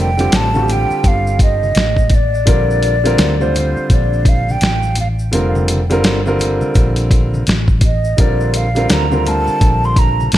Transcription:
Already playing: F1
0.00 G5
0.17 D3 G3 C4 F4 G4, closed hi-hat, shaker
0.32 A1 A5, snare, closed hi-hat, low conga, shaker
0.53 D3 G3 C4 F4 F#4, high conga, shaker
0.63 G4
0.68 G5, closed hi-hat, low conga, shaker
0.91 muted fretless electric bass stroke, shaker
1.04 G1 F5, kick, closed hi-hat, shaker
1.27 shaker
1.39 D#5, kick, closed hi-hat, shaker
1.63 high conga, shaker
1.75 A1, snare, closed hi-hat, shaker
1.96 kick, shaker
2.10 kick, closed hi-hat, low conga, shaker
2.14 D5
2.34 shaker
2.46 A#1 D3 G3 C4 F4 A#4, kick, closed hi-hat, shaker
2.70 shaker
2.83 closed hi-hat, shaker
3.04 D3 G3 C4 F4 A#4, closed hi-hat, shaker
3.18 D2, snare, closed hi-hat, low conga, shaker
3.39 D3 G3 C4 F4 C5, high conga, shaker
3.54 C5, closed hi-hat, low conga, shaker
3.77 muted fretless electric bass stroke, shaker
3.90 A#1 D5, kick, closed hi-hat, shaker
4.13 shaker
4.25 F5, kick, closed hi-hat, shaker
4.49 G5, high conga, shaker
4.61 A1, snare, closed hi-hat, shaker
4.83 shaker
4.95 closed hi-hat, low conga, shaker
5.00 F5
5.19 shaker
5.32 F1 D3 G3 C4 F4 A#4, closed hi-hat, shaker
5.55 high conga, shaker
5.68 closed hi-hat, high conga, shaker
5.90 D3 G3 C4 F4 A#4, closed hi-hat, shaker
6.04 G1, snare, closed hi-hat, low conga, shaker
6.26 D3 G3 C4 F4 A#4, shaker
6.39 closed hi-hat, low conga, shaker
6.61 muted fretless electric bass stroke, high conga, shaker
6.74 A#1, kick, closed hi-hat, shaker
6.96 closed hi-hat, shaker
7.11 kick, closed hi-hat, shaker
7.34 high conga, shaker
7.47 A1, snare, closed hi-hat, shaker
7.68 kick, shaker
7.81 D#5, kick, closed hi-hat, low conga, shaker
8.04 shaker
8.17 A#1 D3 G3 C4 F4 A#4 D5, kick, closed hi-hat, shaker
8.40 shaker
8.54 F5, closed hi-hat, shaker
8.75 D3 G3 C4 F4 A#4, closed hi-hat, shaker
8.89 D2 A#5, snare, closed hi-hat, low conga, shaker
9.10 D3 G3 C4 F4 A#4, high conga, shaker
9.25 A5, closed hi-hat, low conga, shaker
9.47 muted fretless electric bass stroke, shaker
9.61 A#1, kick, closed hi-hat, shaker
9.84 C6, shaker
9.96 A#5, kick, closed hi-hat, shaker
10.20 high conga, shaker
10.32 A1 A5, closed hi-hat, shaker

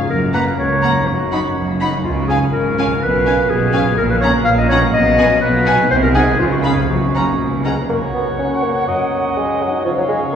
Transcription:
Already playing: F#2 C#3 G#3 A#3 F4 G#4 C#5
0.02 C#4
0.06 F#1 F#2 F#4
0.10 A#4
0.33 A#3 B4 F#5 A#5
0.59 C#2 C#5
0.82 A#3 F#5 A#5
0.90 F#2
0.95 B3
0.99 D#4
1.04 F#1 F#4
1.08 F#2
1.31 D#4 F#5 B5
1.56 F#1 F#2
1.81 D#4 F#5 B5
1.87 C#3
1.92 G#3
1.96 C#4
2.01 C#3 F4
2.05 C#2
2.16 F#4
2.28 C#4 G#4 F5 G#5
2.52 G#1 G#2 A#4
2.78 C#4 F5 G#5
2.84 B2
2.89 G#3
2.93 C#4
2.98 B1 F4
3.02 B2 B4
3.26 C#4 F5 G#5
3.50 B1 B2 G#4
3.73 C#4 F5 G#5
3.81 A#2
3.85 A#3
3.90 C#4
3.94 A#1 A#2 F#4 A#4
4.10 B4
4.21 C#4 C#5 F#5 A#5
4.45 A#1 A#2 F5
4.58 D#5
4.69 C#4 C#5 F#5 A#5
4.76 B2
4.81 G#3
4.85 B3
4.90 F#4 D#5
4.95 B1 B2
5.18 B3 F#5 G#5
5.41 B1 B2 B4
5.66 B3 F#5 G#5
5.73 C3
5.77 G#3
5.82 D#4
5.87 F#4
5.91 C2 C3 C5
6.03 A#4
6.15 D#4 G#4 F#5 G#5
6.22 C#3
6.27 B3
6.31 C#4
6.36 C#2 F4
6.40 C#3
6.52 F#4
6.64 C#4 G#4 F5 B5
6.71 F#2
6.76 A#3
6.80 C#4 G#4
6.85 F#4
6.90 F#1 F#2 F#4
7.15 C#4 F#5 A#5
7.40 C#2
7.64 G#3 C#4 F#5 A#5
7.89 F#2 A#3 F#4 C#5 F#5
8.06 A#3
8.14 B3
8.23 F#4
8.38 C#4 A#4
8.55 F#4
8.63 A#3
8.87 F#2 F#3 D#5
9.04 B3
9.20 F#4
9.36 G#3 B4
9.52 F#4
9.61 F#3
9.69 D#4
9.84 C#3 F3 C#4 C#5 F5
9.98 F#3 C#4
10.09 G#3
10.17 G#4

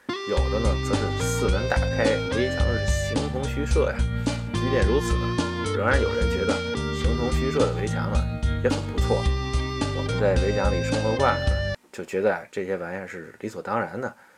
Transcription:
0.09 G4
0.37 C2 C3, kick, closed hi-hat
0.65 C2 D#4, kick, closed hi-hat
0.93 G1 G4, snare, closed hi-hat
1.21 A#1 C4 A#4, closed hi-hat
1.48 D#4 C5, kick, closed hi-hat
1.76 A1 C4, kick, closed hi-hat
2.05 D#4, snare, closed hi-hat
2.10 A#4
2.32 F1 G4 D5, closed hi-hat
2.60 G1 G2, kick, closed hi-hat
2.88 G1 D4, kick, closed hi-hat
3.15 D2 G4, snare, closed hi-hat
3.43 C2 A#3, closed hi-hat
3.71 D4, kick, closed hi-hat
3.99 A#1 A#3, kick, closed hi-hat
4.26 D4, snare, closed hi-hat
4.54 A1 F4 G4, closed hi-hat
4.82 A#1 A#2, kick, closed hi-hat
5.10 A#1 D4, kick, closed hi-hat
5.38 F2 A#4, snare, closed hi-hat
5.65 G2 A#3 A4, closed hi-hat
5.92 D4 A#4, kick, snare, closed hi-hat
6.21 F2 A#3, kick, closed hi-hat
6.49 D4, snare, closed hi-hat
6.75 D2 G4 A#4, closed hi-hat
7.04 D#2 D#3, kick, closed hi-hat
7.32 D#2 D#4, kick, closed hi-hat
7.60 A#1 G4, snare, closed hi-hat
7.87 A1 A#3, closed hi-hat
8.15 D#4, kick, closed hi-hat
8.43 G1 A#3, kick, closed hi-hat
8.70 D#4, snare, closed hi-hat
8.98 A#1 G4, kick, open hi-hat
9.26 C2 C3, kick, closed hi-hat
9.53 C2 D#4, kick, closed hi-hat
9.81 G1 G4, snare, closed hi-hat
10.09 A#1 C4 A#4, closed hi-hat
10.36 D#4 C5, kick, snare, closed hi-hat
10.64 A1 C4, kick, closed hi-hat
10.92 D#4, snare, closed hi-hat
11.19 F1 G4 D5, closed hi-hat
11.47 G1 G2, kick, closed hi-hat

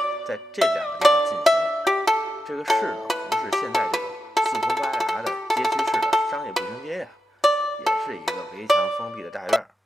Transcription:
Already playing: B2 D5
0.61 E5
0.86 D5
1.01 D3 D5
1.46 E5
1.87 G4
2.07 A4
2.68 A2 A4
3.10 B4
3.32 A4
3.53 G4
3.75 A4
3.94 B4
4.37 A4
4.46 A4
4.55 A4
4.63 A4
4.70 A4
4.77 A4
4.83 A4
4.93 A4
5.00 A4
5.09 A4
5.26 G4
5.50 A4
5.57 A4
5.65 A4
5.72 A4
5.79 A4
5.87 A4
5.94 A4
6.02 A4
6.13 A4
6.56 B4
7.44 D5
7.86 A4
8.28 B4
8.70 D5
9.49 E3 E5

